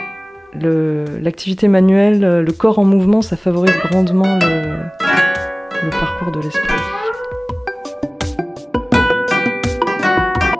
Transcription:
koto
Already playing: G4 B4
0.46 F#4
3.67 E5
4.15 C#5
4.24 F#5
4.41 E5
4.79 C#5
5.00 C#4 E5
5.07 E4 F#4
5.13 G4 B4
5.17 C#5
5.71 C#5 E5
5.92 B4
6.54 C#5
6.63 C#5
6.69 G4 B4
7.16 B4
8.94 B4
9.31 G4
9.87 G4
10.03 F#4
10.41 G4

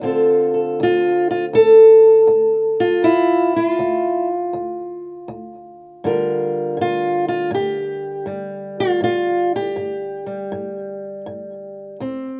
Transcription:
steel-string acoustic guitar
0.01 D2 D3 C4 F4 A4
0.54 A4
0.80 D2 F4
1.31 F4
1.53 D2 A4
2.27 D2
2.80 F4
3.03 D2 E4
3.56 E4
3.67 F4
3.79 D2
4.53 D2
5.28 D2
6.04 G2 D3 G3 F4 A#4
6.77 G2
6.81 F4
7.28 F4
7.51 G2 G4
8.26 G2 G3
8.80 F4
9.01 G2 F4
9.56 G4
9.76 G2
10.26 G3
10.52 G2
11.26 G2
12.00 D2 C4

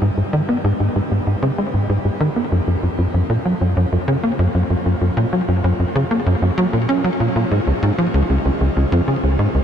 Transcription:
analog synth bass
0.02 G#2
0.17 G#2
0.33 D#3
0.49 B3
0.64 G#2
0.80 G#2
0.96 G#2
1.11 G#2
1.27 G#2
1.43 C#3
1.58 G#3
1.74 G#2
1.90 G#2
2.05 G#2
2.21 D#3
2.36 B3
2.52 F#2
2.67 F#2
2.83 F#2
2.99 F#2
3.14 F#2
3.30 A#2
3.45 F#3
3.61 F#2
3.77 F#2
3.92 F#2
4.08 C#3
4.24 A#3
4.39 F#2
4.55 F#2
4.70 F#2
4.86 F#2
5.01 F#2
5.17 A#2
5.33 F#3
5.48 F#2
5.64 F#2
5.80 F#2
5.95 C#3
6.11 A#3
6.26 F#2
6.42 F#2
6.58 F#3
6.73 A#2
6.89 C#4
7.04 F#3
7.20 A#2
7.36 A#2
7.51 G#2
7.67 C#2
7.83 G#2
7.98 F3
8.14 C#2
8.30 C#2
8.45 C#2
8.61 C#2
8.77 C#2
8.92 F2
9.08 C#3
9.23 C#2
9.39 G#2
9.55 C#2

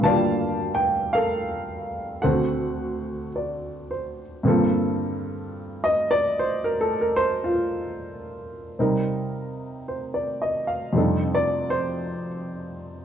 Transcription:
grand piano
Already playing: A4 A#4 F5
0.00 G2 D3 A5
0.05 A#3 F4 D5 F5
0.11 G4
0.75 G5
1.13 A4 A#4 F5
2.22 D2 D3 C4 F#4 A4 C5 F#5
2.27 A4
3.36 D5
3.91 C5
4.43 G2 D3 A#3 C4 F4
4.48 A4
5.84 D#5
6.11 D5
6.39 C5
6.64 A#4
6.81 A4
7.01 A#4
7.16 C5
7.44 F4
8.79 C3 G3 C4 D#4 A#4
9.88 C5
10.14 D5
10.42 D#5
10.67 F5
10.93 F2 C3 G3 D4
10.97 D#4 A4
11.35 D5
11.70 C5

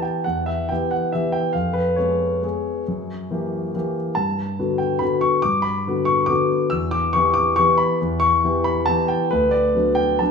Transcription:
grand piano
Already playing: E3 B3 G4
0.02 G5
0.24 E2 F#5
0.46 E5
0.69 E3 B3 G4 G5
0.91 F#5
1.12 E3 B3 G4 E5
1.32 G5
1.53 F2 F5
1.74 B4
1.96 G#3 B3 G#4 C#5
2.43 G#3 B3 G#4
2.88 F#2
3.31 E3 A#3 G4
3.74 E3 A#3 G4
4.15 G2 A5
4.59 D3 B3 F#4
4.78 G5
4.99 D3 B3 F#4 B5
5.21 C#6
5.42 G2 D6
5.62 B5
5.87 D3 B3 F#4
6.05 C#6
6.26 D3 B3 F#4 D6
6.70 E2 E6
6.91 D6
7.13 E3 B3 G4 C#6
7.34 D6
7.56 E3 B3 G4 C#6
7.78 B5
8.01 E2
8.20 C#6
8.44 E3 B3 G4
8.64 B5
8.86 E3 B3 G4 A5
9.08 G5
9.31 D2 B4
9.51 D5
9.75 F#3 B3 D4
9.95 G5
10.19 F#3 B3 D4 A5

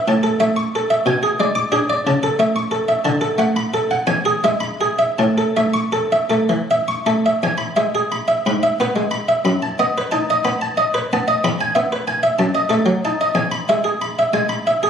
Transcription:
harpsichord
0.08 A2 A5
0.23 A4
0.40 A3 E5
0.56 C#6
0.75 A4
0.90 E5
1.06 B2 G#5
1.23 G#4
1.40 G#3 D5
1.55 D6
1.72 D4 G#4
1.90 D5
2.07 C#3 A5
2.23 A4
2.39 A3 E5
2.56 C#6
2.71 A4
2.88 E5
3.05 D3 A5
3.21 A4
3.38 A3 F#5
3.56 B5
3.74 A4
3.91 F#5
4.07 E2 G#5
4.25 G#4
4.44 G#3 E5
4.60 B5
4.81 G#4
4.99 E5
5.18 A2 A5
5.38 A4
5.57 A3 E5
5.74 C#6
5.92 A4
6.12 E5
6.30 A3 A4
6.49 E3
6.71 E5
6.88 C#6
7.06 A3 A4
7.26 E5
7.43 E2 G#5
7.58 B5
7.76 G#3 E5
7.95 G#4
8.12 B5
8.28 E5
8.46 G#2 B5
8.63 E5
8.80 B3 B4
8.96 G#3
9.11 B5
9.29 E5
9.45 F#2 B5
9.62 A5
9.79 B3 D#5
9.98 B4
10.12 D#4 A5
10.30 D#5
10.45 B3 B5
10.62 A5
10.77 D#5
10.94 B4
11.13 B3 A5
11.28 D#5
11.44 E2 B5
11.61 G#5
11.75 B3 E5
11.92 B4
12.08 G#5
12.23 E5
12.39 F#2 A5
12.55 D#5
12.69 A3 A4
12.86 F#3
13.05 D#4 A5
13.21 D#5
13.35 E2 G#5
13.52 B5
13.69 G#3 E5
13.84 G#4
14.02 B5
14.19 E5
14.33 G#3 G#5
14.49 B5
14.67 E5
14.83 G#4

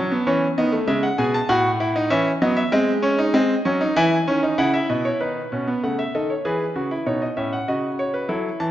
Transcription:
grand piano
Already playing: F#3 C#4 A5
0.12 B3
0.27 E3 C#4 C#5
0.58 D#3 B3 D#5
0.72 A3
0.88 C#3 G#3 E5
1.03 F#5
1.18 B2 G#4 G#5
1.34 A5
1.49 A2 F#4 F#5
1.80 E4
1.96 D#4
2.10 E3 C#4 E5
2.42 F#3 B3 D#5
2.57 E5
2.72 G#3 C4 D#5
3.02 C#4 C#5
3.19 D#4
3.34 G#3 C4 D#5
3.65 F#3 C#4
3.81 D#4
3.96 E3 E4 G#5
4.28 D#3 C#4
4.43 D#4
4.58 C#3 E4 F#5
4.74 E5
4.90 B2 D#5
5.05 C#5
5.20 D#3 D#4 B4
5.52 B2 C#4
5.67 B3
5.83 C#3 A3 F#5
5.99 E5
6.15 D#3 A4 D#5
6.30 C#5
6.45 E3 G#4 B4
6.76 C#3 F#4
6.91 E4
7.06 B2 D#4 C#5
7.22 D#5
7.37 A2 C#4 E5
7.53 F#5
7.68 C#3 F#4 D#5
7.99 C#5
8.14 B4
8.29 F#3 E4 A4
8.60 E3 A5

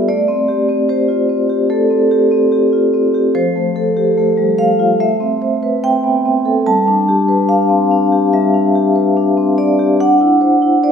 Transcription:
vibraphone
Already playing: G3 B3 F4 G4 D5 E5
0.08 A3 D5
0.28 C4
0.48 G4
0.69 C4
0.89 G4 C5
1.09 F4
1.29 C4
1.50 G4
1.70 A3 A4
1.90 C4
2.11 G4
2.31 C4
2.52 G4
2.73 F4
2.93 C4
3.14 G4
3.35 F3 C5
3.56 A3
3.76 A4
3.97 G4
4.17 A3
4.38 G3
4.58 A3 F5
4.79 F4
5.00 A3 E5
5.20 C4
5.42 C5
5.63 B4
5.84 C4 G5
6.04 B3
6.25 C4
6.46 A4
6.66 G3 A5
6.88 D4
7.08 G4
7.28 B4
7.49 D4 F5
7.70 C4
7.91 D4
8.12 G4
8.33 G3 E5
8.54 D4
8.75 G4
8.96 B4
9.17 D4
9.37 C4
9.58 D4 D5
9.79 G4
10.00 D4 F#5
10.21 E4
10.41 C5
10.62 E4
10.83 C5 D5

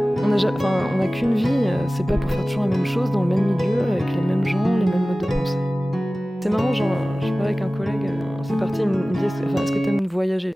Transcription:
steel-string acoustic guitar
Already playing: C#3 G#3 B3 E4 G#4
0.16 C#3 B4
0.38 E4
0.60 C#5
0.79 G#3
1.02 E4
1.23 B3
1.44 C#3 B4
2.08 G#3 E4
2.31 B4
2.72 C#3 B4
3.36 G#3 E4
3.59 B4
3.80 B3
3.99 C#3 D#4 F#4
4.45 G#4
4.65 F#3 F#4
4.87 G#4
5.23 C#5
5.28 C#3 B4
5.93 F#3 F#4
6.15 F#4
6.52 B4
6.58 C#3 C#5
6.80 E4
7.21 A3 E4
7.44 E4
7.86 C#3
8.08 E4
8.49 A3 G#4
8.73 E4
8.93 C#4
9.14 C#3 G#3 C#4 E4 G#4
9.57 C#5

